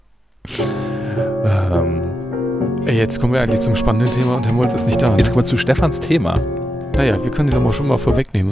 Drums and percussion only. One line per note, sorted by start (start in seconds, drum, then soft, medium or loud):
4.05 snare soft
4.20 snare soft
4.49 high tom medium
4.63 mid tom medium
4.78 mid tom medium
4.92 floor tom medium
5.07 floor tom medium
5.21 kick medium
5.78 kick medium
6.36 kick medium
6.94 kick medium
7.52 kick medium
8.09 kick medium